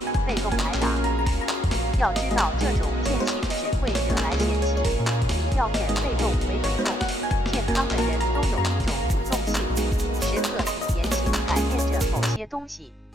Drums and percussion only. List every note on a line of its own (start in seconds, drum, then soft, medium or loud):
0.14 kick loud
0.14 closed hi-hat medium
0.29 snare soft
0.37 snare medium
0.37 open hi-hat loud
0.52 kick medium
0.52 closed hi-hat medium
0.59 clap loud
0.59 closed hi-hat medium
0.74 clap medium
0.82 open hi-hat medium
0.96 closed hi-hat soft
1.04 closed hi-hat medium
1.26 kick loud
1.26 open hi-hat loud
1.49 clap loud
1.49 closed hi-hat medium
1.64 kick loud
1.64 closed hi-hat medium
1.71 snare soft
1.71 open hi-hat loud
1.94 kick loud
1.94 closed hi-hat medium
2.16 snare medium
2.16 open hi-hat loud
2.31 closed hi-hat medium
2.38 clap loud
2.38 closed hi-hat medium
2.61 open hi-hat medium
2.75 kick loud
2.75 closed hi-hat soft
2.83 closed hi-hat medium
3.06 open hi-hat loud
3.28 clap loud
3.28 closed hi-hat medium
3.43 kick medium
3.43 snare medium
3.43 closed hi-hat medium
3.50 open hi-hat loud
3.73 kick loud
3.73 closed hi-hat medium
3.88 snare soft
3.95 snare medium
3.95 open hi-hat loud
4.10 kick medium
4.10 closed hi-hat medium
4.18 clap loud
4.18 closed hi-hat medium
4.32 clap medium
4.40 open hi-hat medium
4.55 closed hi-hat soft
4.62 closed hi-hat medium
4.85 kick loud
4.85 open hi-hat loud
5.07 clap loud
5.07 closed hi-hat medium
5.22 kick medium
5.22 closed hi-hat medium
5.29 snare soft
5.29 open hi-hat loud
5.52 kick loud
5.52 closed hi-hat medium
5.74 snare medium
5.74 open hi-hat loud
5.89 closed hi-hat medium
5.97 clap loud
5.97 closed hi-hat medium
6.19 open hi-hat loud
6.34 kick loud
6.34 closed hi-hat soft
6.41 closed hi-hat medium
6.64 open hi-hat loud
6.86 clap loud
6.86 closed hi-hat medium
7.01 kick medium
7.01 snare medium
7.01 closed hi-hat medium
7.09 open hi-hat loud
7.31 kick loud
7.31 closed hi-hat medium
7.46 snare soft
7.53 snare medium
7.53 open hi-hat loud
7.68 kick medium
7.68 closed hi-hat medium
7.76 clap loud
7.76 closed hi-hat medium
7.91 clap medium
7.98 open hi-hat loud
8.13 closed hi-hat soft
8.21 closed hi-hat medium
8.43 kick loud
8.43 open hi-hat loud
8.65 clap loud
8.65 closed hi-hat medium
8.80 kick medium
8.80 closed hi-hat medium
8.88 snare medium
8.88 open hi-hat loud
9.10 kick loud
9.10 closed hi-hat medium
9.10 shaker medium
9.25 shaker soft
9.32 snare medium
9.32 open hi-hat loud
9.32 shaker medium
9.47 closed hi-hat medium
9.47 shaker soft
9.55 clap loud
9.55 closed hi-hat medium
9.55 shaker medium
9.77 open hi-hat loud
9.77 shaker medium
9.92 kick loud
9.92 closed hi-hat soft
9.92 shaker soft
9.99 closed hi-hat medium
9.99 shaker soft
10.14 shaker soft
10.22 open hi-hat loud
10.22 shaker medium
10.36 shaker soft
10.44 clap loud
10.44 closed hi-hat medium
10.44 shaker medium
10.59 kick medium
10.59 snare medium
10.59 closed hi-hat medium
10.59 high woodblock medium
10.66 open hi-hat loud
10.66 high woodblock medium
10.66 shaker medium
10.82 shaker soft
10.89 kick loud
10.89 closed hi-hat medium
10.89 shaker soft
11.04 snare medium
11.04 shaker soft
11.12 snare medium
11.12 open hi-hat loud
11.12 shaker loud
11.26 kick medium
11.26 closed hi-hat medium
11.26 shaker soft
11.34 clap loud
11.34 closed hi-hat medium
11.34 shaker medium
11.49 clap medium
11.56 open hi-hat loud
11.56 shaker medium
11.71 closed hi-hat soft
11.71 shaker soft
11.79 closed hi-hat medium
11.79 shaker medium
11.93 shaker soft
12.01 kick loud
12.01 open hi-hat loud
12.01 shaker loud
12.16 shaker soft
12.23 clap loud
12.23 closed hi-hat medium
12.23 shaker soft